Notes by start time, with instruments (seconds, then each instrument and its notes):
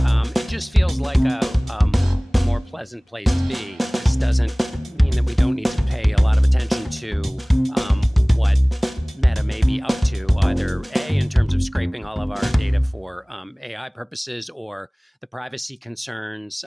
Already playing: upright bass C2
0.08 closed hi-hat
0.24 snare
0.35 snare, closed hi-hat
0.48 upright bass D#2
0.61 closed hi-hat
0.76 upright bass D#2, kick
0.88 upright bass C2, closed hi-hat
1.03 snare
1.15 upright bass C3, kick, closed hi-hat
1.30 closed hi-hat
1.42 muted upright bass stroke, snare, closed hi-hat
1.54 upright bass C2, kick
1.67 closed hi-hat
1.81 upright bass E1, kick
1.94 upright bass F1, kick, snare, crash
2.34 upright bass F1, kick, snare
3.26 upright bass F1, kick, snare, crash
3.53 snare
3.80 snare
3.94 snare
4.06 upright bass C2, kick, closed hi-hat
4.20 snare
4.32 closed hi-hat
4.47 snare
4.59 snare, closed hi-hat
4.73 upright bass D#2
4.85 closed hi-hat
5.00 upright bass D#2, kick
5.11 upright bass C2, closed hi-hat
5.27 snare
5.38 upright bass C3, kick, closed hi-hat
5.65 muted upright bass stroke, snare, closed hi-hat
5.78 upright bass C2, kick
5.91 closed hi-hat
6.04 upright bass B1, kick
6.18 upright bass C2, kick, closed hi-hat
6.32 snare
6.43 closed hi-hat
6.59 snare
6.71 snare, closed hi-hat
6.85 upright bass D#2
6.96 closed hi-hat
7.12 upright bass D#2
7.24 upright bass C2, closed hi-hat
7.38 snare
7.50 upright bass C3, kick, closed hi-hat
7.65 closed hi-hat
7.77 muted upright bass stroke, snare, closed hi-hat
7.90 upright bass C2, kick
8.03 kick, closed hi-hat
8.16 upright bass B1, kick, closed hi-hat
8.29 upright bass C2, kick, closed hi-hat
8.44 snare
8.55 closed hi-hat
8.71 snare
8.83 snare, closed hi-hat
8.97 upright bass D#2
9.08 closed hi-hat
9.23 upright bass D#2, kick
9.36 upright bass C2, closed hi-hat
9.51 snare
9.62 upright bass C3, kick, closed hi-hat
9.89 muted upright bass stroke, snare, closed hi-hat
10.02 upright bass C2, kick
10.15 closed hi-hat
10.29 upright bass E1, kick, closed hi-hat
10.42 upright bass F1, kick, closed hi-hat
10.56 snare
10.68 closed hi-hat
10.83 snare
10.95 snare, closed hi-hat
11.09 upright bass G1
11.21 closed hi-hat
11.36 upright bass G1, kick
11.49 upright bass F1
11.75 upright bass F2
12.02 muted upright bass stroke
12.16 upright bass F1
12.42 upright bass B1, snare
12.54 upright bass C2, kick, floor tom